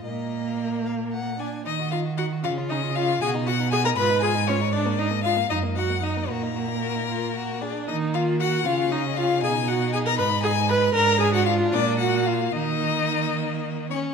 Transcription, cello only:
\new Staff \with { instrumentName = "Cello" } { \clef bass \time 6/8 \key ees \minor \tempo 4. = 77 bes,2~ bes,8 r8 | ees4. des4. | b,4. aes,4.~ | aes,4. ges,4. |
bes,2~ bes,8 r8 | ees4. des4. | b,4. aes,4. | aes,4. bes,4. |
ees2~ ees8 r8 | }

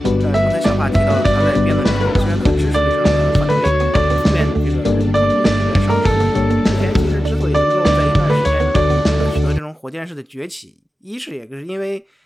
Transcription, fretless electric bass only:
\new Staff \with { instrumentName = "Fretless electric bass" } { \clef bass \time 4/4 \key d \major \tempo 4 = 100 g,,4 g,,8 g,8 g,,8 g,,8 g,,8 g,,8 | d,4 d,8 d8 d,8 d,8 d,8 d,8 | g,,4 g,,8 g,8 g,,8 g,,8 g,,8 d,8~ | d,4 d,8 d8 d,8 d,8 d,8 d,8 | }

